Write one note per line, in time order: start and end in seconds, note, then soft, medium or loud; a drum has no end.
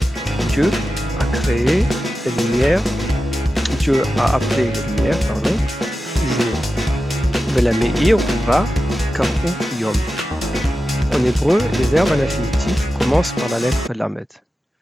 0.00 13.88 C#3 medium
0.00 13.88 E3 medium
0.00 13.88 G#3 medium
0.00 13.88 E4 medium
0.00 3.08 B4 medium
0.00 kick loud
0.00 open hi-hat medium
0.00 ride medium
0.00 tambourine medium
0.15 0.20 C#4 medium
0.15 snare soft
0.15 tambourine soft
0.26 0.58 G#1 loud
0.26 0.32 C#3 medium
0.26 ride loud
0.26 tambourine soft
0.39 0.44 B2 medium
0.39 snare medium
0.49 0.61 G#3 medium
0.49 0.61 C#4 medium
0.49 0.61 E4 medium
0.49 kick medium
0.49 open hi-hat medium
0.49 ride medium
0.49 tambourine medium
0.62 1.17 G#1 medium
0.62 0.72 G#3 medium
0.62 0.72 C#4 medium
0.62 0.72 D#4 loud
0.62 snare medium
0.62 tambourine soft
0.73 0.79 C#3 medium
0.73 snare loud
0.73 clap loud
0.73 ride medium
0.73 tambourine soft
0.86 1.32 C#3 medium
0.86 ride soft
0.97 open hi-hat medium
0.97 ride medium
0.97 tambourine medium
1.09 tambourine soft
1.20 1.88 C#2 loud
1.20 1.38 G#3 loud
1.20 1.38 C#4 medium
1.20 1.38 E4 loud
1.20 kick loud
1.20 ride loud
1.20 tambourine soft
1.33 snare medium
1.33 tambourine soft
1.44 1.50 G#3 medium
1.44 kick medium
1.44 open hi-hat medium
1.44 ride medium
1.44 tambourine medium
1.57 tambourine soft
1.67 snare loud
1.67 clap loud
1.67 ride medium
1.67 tambourine soft
1.81 2.03 C#3 medium
1.81 kick loud
1.81 open hi-hat medium
1.81 tambourine soft
1.90 snare loud
1.90 open hi-hat medium
1.90 ride medium
1.90 tambourine medium
2.04 2.12 B3 loud
2.04 snare medium
2.04 tambourine soft
2.15 open hi-hat medium
2.15 tambourine soft
2.28 2.33 E3 medium
2.28 tambourine soft
2.38 2.49 C#3 medium
2.38 snare loud
2.38 open hi-hat medium
2.38 ride medium
2.38 tambourine medium
2.52 2.60 G#1 soft
2.52 2.61 C#3 medium
2.52 snare soft
2.52 tambourine soft
2.61 3.05 G#1 loud
2.61 2.68 F#3 medium
2.61 kick medium
2.61 clap loud
2.61 ride medium
2.61 tambourine soft
2.76 snare soft
2.76 tambourine soft
2.85 3.03 G#3 medium
2.85 3.03 C#4 medium
2.85 3.03 E4 medium
2.85 snare loud
2.85 open hi-hat medium
2.85 ride medium
2.85 tambourine medium
2.98 3.09 B2 medium
2.98 snare soft
2.98 tambourine soft
3.09 3.76 C#2 loud
3.09 3.16 C#3 medium
3.09 3.27 G#3 medium
3.09 3.27 C#4 medium
3.09 3.27 E4 loud
3.09 6.86 G#4 medium
3.09 kick loud
3.09 ride medium
3.09 tambourine soft
3.33 3.43 C#3 medium
3.33 open hi-hat medium
3.33 ride medium
3.33 tambourine medium
3.46 kick loud
3.46 tambourine soft
3.56 snare loud
3.56 clap loud
3.56 ride medium
3.56 tambourine soft
3.70 snare medium
3.70 tambourine soft
3.80 kick loud
3.80 open hi-hat medium
3.80 ride medium
3.80 tambourine medium
3.92 3.98 C#4 medium
3.92 snare soft
3.92 tambourine soft
4.04 4.36 G#1 loud
4.04 4.10 C#3 medium
4.04 ride medium
4.04 tambourine soft
4.16 4.22 B2 medium
4.16 snare medium
4.27 4.39 G#3 medium
4.27 4.38 C#4 medium
4.27 4.38 E4 medium
4.27 kick loud
4.27 open hi-hat medium
4.27 ride medium
4.27 tambourine medium
4.40 4.94 G#1 medium
4.40 4.50 G#3 loud
4.40 4.50 C#4 medium
4.40 4.50 D#4 loud
4.40 snare medium
4.40 tambourine soft
4.50 4.57 C#3 medium
4.50 4.88 C#5 medium
4.50 snare loud
4.50 clap loud
4.50 ride medium
4.50 tambourine soft
4.63 5.10 C#3 medium
4.63 ride soft
4.74 open hi-hat medium
4.74 ride medium
4.74 tambourine medium
4.88 tambourine soft
4.98 5.65 C#2 loud
4.98 5.16 G#3 medium
4.98 5.16 C#4 medium
4.98 5.16 E4 loud
4.98 5.65 C#5 loud
4.98 kick loud
4.98 ride loud
4.98 tambourine soft
5.11 snare medium
5.21 5.28 G#3 medium
5.21 kick loud
5.21 open hi-hat medium
5.21 ride medium
5.21 tambourine medium
5.35 tambourine soft
5.45 snare loud
5.45 clap loud
5.45 ride medium
5.45 tambourine soft
5.58 5.81 C#3 medium
5.58 kick loud
5.58 open hi-hat medium
5.58 tambourine soft
5.68 open hi-hat medium
5.68 ride medium
5.68 tambourine medium
5.81 5.91 B3 loud
5.81 snare medium
5.81 tambourine soft
5.92 open hi-hat medium
5.92 tambourine soft
6.06 6.11 E3 medium
6.16 6.28 F#3 medium
6.16 6.27 G#3 medium
6.16 6.27 C#4 medium
6.16 6.27 E4 loud
6.16 kick loud
6.16 open hi-hat medium
6.16 ride medium
6.16 tambourine medium
6.29 6.39 C#3 medium
6.29 6.39 G#3 loud
6.29 6.39 C#4 medium
6.29 6.39 D#4 loud
6.29 snare soft
6.29 tambourine soft
6.40 6.50 E3 medium
6.40 snare loud
6.40 clap loud
6.40 ride medium
6.40 tambourine soft
6.53 6.61 D#2 loud
6.53 snare soft
6.63 6.82 G#1 loud
6.63 open hi-hat medium
6.63 ride medium
6.63 tambourine medium
6.77 6.85 B3 loud
6.77 snare soft
6.77 tambourine soft
6.87 7.54 C#2 loud
6.87 6.93 C#3 medium
6.87 7.05 G#3 medium
6.87 7.05 C#4 medium
6.87 7.05 E4 loud
6.87 10.64 F#4 medium
6.87 kick loud
6.87 ride medium
6.87 tambourine soft
7.10 7.21 C#3 medium
7.10 open hi-hat medium
7.10 ride medium
7.10 tambourine medium
7.24 kick loud
7.24 tambourine soft
7.34 snare loud
7.34 clap loud
7.34 ride medium
7.34 tambourine soft
7.47 snare medium
7.47 tambourine soft
7.58 kick loud
7.58 open hi-hat medium
7.58 ride medium
7.58 tambourine medium
7.71 7.76 C#4 medium
7.71 snare soft
7.71 tambourine soft
7.81 8.14 G#1 loud
7.81 7.88 C#3 medium
7.81 ride loud
7.81 tambourine soft
7.95 8.00 B2 medium
7.95 snare medium
8.05 8.17 G#3 medium
8.05 8.16 C#4 medium
8.05 8.16 E4 medium
8.05 kick loud
8.05 open hi-hat medium
8.05 ride medium
8.05 tambourine medium
8.18 8.72 G#1 medium
8.18 8.28 G#3 loud
8.18 8.28 C#4 medium
8.18 8.28 D#4 loud
8.18 snare medium
8.18 tambourine soft
8.28 8.35 C#3 medium
8.28 snare loud
8.28 clap loud
8.28 ride loud
8.28 tambourine soft
8.42 8.88 C#3 medium
8.42 ride soft
8.52 open hi-hat medium
8.52 ride medium
8.52 tambourine medium
8.66 tambourine soft
8.76 9.43 C#2 loud
8.76 8.94 G#3 loud
8.76 8.94 C#4 medium
8.76 8.94 E4 loud
8.76 kick loud
8.76 ride medium
8.76 tambourine soft
8.89 snare medium
8.89 tambourine soft
8.99 9.06 G#3 medium
8.99 kick medium
8.99 open hi-hat medium
8.99 ride medium
8.99 tambourine medium
9.13 tambourine soft
9.23 snare loud
9.23 clap loud
9.23 ride medium
9.23 tambourine soft
9.36 9.59 C#3 medium
9.36 kick loud
9.36 open hi-hat soft
9.36 tambourine soft
9.47 open hi-hat medium
9.47 ride medium
9.47 tambourine medium
9.60 9.68 B3 loud
9.60 snare medium
9.60 tambourine soft
9.71 open hi-hat medium
9.71 tambourine soft
9.84 9.89 E3 medium
9.94 10.06 F#3 medium
9.94 kick loud
9.94 open hi-hat medium
9.94 ride medium
9.94 tambourine medium
10.07 10.17 C#3 medium
10.07 snare soft
10.07 tambourine soft
10.18 10.28 E3 medium
10.18 clap loud
10.18 tambourine soft
10.31 10.39 D#2 loud
10.41 10.60 G#1 medium
10.41 10.59 G#3 medium
10.41 10.59 C#4 medium
10.41 10.59 E4 medium
10.41 open hi-hat medium
10.41 ride medium
10.41 tambourine medium
10.54 10.63 B3 loud
10.54 snare soft
10.54 tambourine soft
10.64 11.32 C#2 loud
10.64 10.71 C#3 medium
10.64 10.83 G#3 loud
10.64 10.83 C#4 medium
10.64 10.83 E4 loud
10.64 13.88 G#4 medium
10.64 kick loud
10.64 ride medium
10.64 tambourine soft
10.89 10.99 C#3 medium
10.89 open hi-hat medium
10.89 ride medium
10.89 tambourine medium
11.02 kick loud
11.02 tambourine soft
11.12 snare loud
11.12 clap loud
11.12 ride medium
11.12 tambourine soft
11.25 snare soft
11.25 tambourine soft
11.35 kick loud
11.35 open hi-hat medium
11.35 ride medium
11.35 tambourine medium
11.49 11.54 C#4 medium
11.49 snare soft
11.49 tambourine soft
11.59 11.92 G#1 loud
11.59 11.66 C#3 medium
11.59 ride medium
11.59 tambourine soft
11.72 11.78 B2 medium
11.72 snare medium
11.83 11.94 G#3 medium
11.83 11.94 C#4 medium
11.83 11.94 E4 loud
11.83 kick loud
11.83 open hi-hat medium
11.83 ride medium
11.83 tambourine medium
11.96 12.50 G#1 medium
11.96 12.06 G#3 loud
11.96 12.05 C#4 medium
11.96 12.06 D#4 loud
11.96 snare medium
11.96 tambourine soft
12.06 12.13 C#3 medium
12.06 12.44 C#5 medium
12.06 snare loud
12.06 clap loud
12.06 ride loud
12.06 tambourine soft
12.20 12.66 C#3 medium
12.20 ride soft
12.30 open hi-hat medium
12.30 ride medium
12.30 tambourine medium
12.43 tambourine soft
12.53 13.21 C#2 loud
12.53 12.72 G#3 medium
12.53 12.72 C#4 medium
12.53 12.72 E4 loud
12.53 kick loud
12.53 ride loud
12.53 tambourine soft
12.67 snare medium
12.77 12.84 G#3 medium
12.77 kick medium
12.77 open hi-hat medium
12.77 ride medium
12.77 tambourine medium
12.91 tambourine soft
13.01 snare loud
13.01 clap loud
13.01 ride medium
13.01 tambourine soft
13.14 13.37 C#3 medium
13.14 kick loud
13.14 open hi-hat soft
13.14 tambourine soft
13.25 open hi-hat medium
13.25 ride medium
13.25 tambourine medium
13.37 13.46 B3 loud
13.37 snare medium
13.37 tambourine soft
13.48 open hi-hat medium
13.48 tambourine soft
13.62 13.67 E3 medium
13.72 13.84 F#3 medium
13.72 13.83 G#3 medium
13.72 13.83 C#4 medium
13.72 13.83 E4 medium
13.72 kick medium
13.72 open hi-hat medium
13.72 ride medium
13.72 tambourine medium